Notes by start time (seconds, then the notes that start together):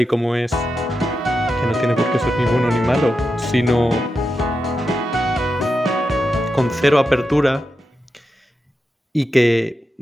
0.51 E1 E3 G#3 B3 E4 F#4 G#4 B4, kick, closed hi-hat
0.76 B3 E4 G#4 B4, closed hi-hat
0.88 G#1 G#3 B3 E4, snare
1.00 B3 D#4 E4 F#4 G#4 B4, snare, closed hi-hat
1.25 B1 D#3 F#3 B3 D#4 F#4 B4 F#5, snare, closed hi-hat
1.38 G#1
1.49 B4, kick, closed hi-hat
1.73 B2 B3 D#4 F#4 B4 D#5, closed hi-hat
1.96 B3 D#4 F#4 B4 C#5, snare, closed hi-hat
2.11 snare
2.21 B1 B3 D#4 F#4 B4, kick, closed hi-hat
2.35 G#1
2.44 A1 E3 A3 C#4 E4 A4, kick, closed hi-hat
2.69 A3 C#4 E4 A4, closed hi-hat
2.83 E2, snare
2.93 A3 C#4 E4 G#4 A4 C#5, snare, closed hi-hat
3.18 C#2 A3 C#4 E4 A4, kick, closed hi-hat
3.32 A1
3.42 G#1 D#3 G#3 B3 D#4 G#4, closed hi-hat
3.67 D#2 G#3 B3 D#4 F#4, closed hi-hat
3.91 G#3 B3 D#4 G#4 B4, snare, closed hi-hat
4.16 B1 G#3 B3 D#4 G#4, kick, open hi-hat
4.28 F#1
4.38 E1 E3 G#3 B3 E4 F#4 G#4, kick, closed hi-hat
4.63 G#3 B3 E4 G#4, closed hi-hat
4.75 G#1 G#3 B3 E4, snare
4.87 G#3 B3 D#4 E4 F#4 G#4 B4, snare, closed hi-hat
5.11 B1 D#3 F#3 B3 D#4 F#4 F#5, snare, closed hi-hat
5.25 G#1
5.36 F#1 B4, kick, closed hi-hat
5.60 B2 F#3 B3 D#4 F#4 D#5, closed hi-hat
5.84 F#3 B3 D#4 F#4 B4 C#5, snare, closed hi-hat
6.10 B1 F#3 B3 D#4 A4 C#5, kick, closed hi-hat
6.22 G#1
6.32 A1 E3 A3 C#4 E4 A4, kick, closed hi-hat
6.58 A3 C#4 E4 A4 B4, closed hi-hat
6.70 E2, snare
6.82 A3 C#4 E4 A4 C#5, snare, closed hi-hat
7.06 C#2 A3 C#4 E4 B4, kick, closed hi-hat
7.19 A1
7.30 B1 D#3 F#3 B3 D#4 F#4 B4, kick, closed hi-hat
7.55 F#1 B3 D#4 F#4 B4, closed hi-hat
7.79 B3 D#4 F#4 B4 D#5, snare, closed hi-hat
7.92 E1, snare
8.03 A1 D#4 B4, kick, closed hi-hat